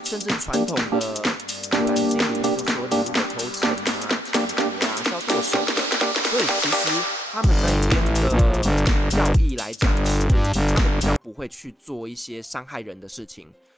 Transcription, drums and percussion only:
0.06 open hi-hat loud
0.06 cabasa medium
0.21 closed hi-hat medium
0.21 cabasa soft
0.30 kick loud
0.30 snare soft
0.30 cabasa soft
0.44 closed hi-hat soft
0.53 open hi-hat medium
0.53 cabasa medium
0.68 closed hi-hat medium
0.68 cabasa soft
0.77 kick loud
0.77 snare medium
0.77 cabasa soft
1.01 open hi-hat loud
1.01 cabasa medium
1.16 closed hi-hat medium
1.16 cabasa soft
1.25 kick loud
1.25 snare medium
1.25 cabasa soft
1.40 closed hi-hat medium
1.49 open hi-hat medium
1.49 cabasa medium
1.63 closed hi-hat medium
1.63 cabasa soft
1.72 kick loud
1.72 snare medium
1.72 cabasa soft
1.87 closed hi-hat medium
1.96 open hi-hat loud
1.96 cabasa medium
2.11 closed hi-hat medium
2.11 cabasa soft
2.20 kick loud
2.20 snare medium
2.20 cabasa soft
2.35 closed hi-hat soft
2.44 open hi-hat loud
2.44 cabasa medium
2.59 closed hi-hat medium
2.59 cabasa soft
2.68 kick loud
2.68 snare medium
2.68 cabasa soft
2.92 open hi-hat loud
2.92 cabasa medium
3.06 closed hi-hat medium
3.06 cabasa soft
3.15 kick loud
3.15 snare medium
3.15 cabasa soft
3.30 closed hi-hat medium
3.39 open hi-hat medium
3.39 cabasa medium
3.54 closed hi-hat medium
3.54 cabasa soft
3.63 kick loud
3.63 snare medium
3.63 cabasa soft
3.78 closed hi-hat soft
3.87 snare medium
3.87 open hi-hat loud
3.87 cabasa medium
4.02 closed hi-hat medium
4.02 cabasa soft
4.11 kick loud
4.11 snare medium
4.11 cabasa soft
4.25 closed hi-hat soft
4.34 snare medium
4.34 open hi-hat loud
4.34 cabasa medium
4.49 closed hi-hat medium
4.49 cabasa soft
4.58 kick loud
4.58 snare medium
4.58 cabasa soft
4.82 snare medium
4.82 open hi-hat loud
4.82 cabasa medium
4.97 closed hi-hat medium
4.97 cabasa soft
5.06 kick loud
5.06 snare medium
5.06 cabasa soft
5.21 closed hi-hat medium
5.30 snare medium
5.30 open hi-hat medium
5.30 cabasa medium
5.44 closed hi-hat medium
5.44 cabasa soft
5.53 kick loud
5.53 snare medium
5.53 cabasa soft
5.68 snare medium
5.68 closed hi-hat medium
5.77 snare medium
5.77 open hi-hat loud
5.77 cabasa medium
5.92 snare medium
5.92 closed hi-hat medium
5.92 cabasa soft
6.01 kick loud
6.01 snare loud
6.01 cabasa soft
6.16 snare medium
6.16 closed hi-hat soft
6.25 snare loud
6.25 open hi-hat medium
6.25 cabasa medium
6.40 snare medium
6.40 closed hi-hat medium
6.40 cabasa soft
6.49 kick loud
6.49 snare loud
6.49 cabasa soft
6.63 snare medium
6.63 closed hi-hat soft
6.72 snare loud
6.72 open hi-hat loud
6.72 cabasa medium
6.87 snare loud
6.87 closed hi-hat medium
6.87 cabasa soft
7.44 kick loud
7.44 closed hi-hat medium
7.44 crash loud
7.44 cabasa soft
7.59 closed hi-hat soft
7.68 open hi-hat loud
7.68 cabasa medium
7.83 closed hi-hat soft
7.83 cabasa soft
7.91 kick loud
7.91 snare loud
7.91 closed hi-hat medium
7.91 cabasa soft
8.06 closed hi-hat medium
8.15 open hi-hat medium
8.15 cabasa medium
8.30 closed hi-hat soft
8.30 cabasa soft
8.39 kick loud
8.39 closed hi-hat medium
8.39 cabasa soft
8.54 closed hi-hat soft
8.54 cabasa soft
8.63 open hi-hat loud
8.63 cabasa medium
8.78 cabasa soft
8.87 kick loud
8.87 snare loud
8.87 closed hi-hat medium
8.87 cabasa soft
9.11 open hi-hat medium
9.11 cabasa medium
9.25 closed hi-hat medium
9.25 cabasa soft
9.34 kick loud
9.34 closed hi-hat medium
9.34 cabasa soft
9.49 closed hi-hat soft
9.58 open hi-hat loud
9.58 cabasa medium
9.73 closed hi-hat soft
9.73 cabasa soft
9.82 kick loud
9.82 snare loud
9.82 closed hi-hat medium
9.82 cabasa soft
9.97 closed hi-hat medium
10.06 open hi-hat loud
10.06 cabasa medium
10.21 closed hi-hat soft
10.21 cabasa soft
10.30 kick loud
10.30 closed hi-hat medium
10.30 cabasa soft
10.45 closed hi-hat soft
10.45 cabasa soft
10.54 open hi-hat loud
10.54 cabasa medium
10.68 cabasa soft
10.77 kick loud
10.77 snare loud
10.77 closed hi-hat medium
10.77 cabasa soft
11.01 open hi-hat loud
11.01 cabasa medium

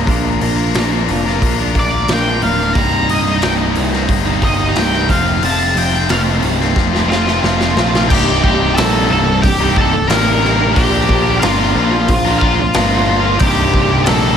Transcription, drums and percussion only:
0.07 kick loud
0.07 open hi-hat medium
0.41 open hi-hat medium
0.74 snare loud
0.74 open hi-hat medium
1.09 open hi-hat soft
1.27 snare soft
1.42 kick medium
1.42 open hi-hat medium
1.75 kick medium
1.75 open hi-hat medium
2.08 snare loud
2.08 open hi-hat medium
2.42 open hi-hat medium
2.75 kick loud
2.75 open hi-hat medium
3.09 open hi-hat medium
3.42 snare loud
3.42 open hi-hat medium
3.75 open hi-hat medium
3.93 snare soft
4.09 kick loud
4.09 open hi-hat medium
4.42 kick medium
4.42 open hi-hat medium
4.76 snare medium
4.76 open hi-hat medium
4.93 snare soft
5.09 kick medium
5.09 open hi-hat medium
5.43 open hi-hat medium
5.77 open hi-hat medium
6.09 snare loud
6.09 open hi-hat medium
6.42 open hi-hat medium
6.61 snare soft
6.76 kick loud
6.76 snare medium
6.95 snare medium
7.12 snare medium
7.28 snare medium
7.44 snare medium
7.61 snare medium
7.77 snare loud
7.95 snare loud
8.10 kick loud
8.10 crash loud
8.44 kick medium
8.77 snare loud
8.77 open hi-hat medium
9.43 kick loud
9.43 open hi-hat medium
9.76 kick medium
10.10 snare loud
10.10 open hi-hat medium
10.45 snare soft
10.76 kick loud
10.76 open hi-hat medium
11.09 kick medium
11.42 snare loud
11.42 open hi-hat medium
12.08 kick loud
12.08 open hi-hat medium
12.41 kick loud
12.74 snare loud
12.74 open hi-hat medium
13.39 kick loud
13.39 open hi-hat medium
13.74 kick medium
14.06 snare loud
14.06 open hi-hat medium

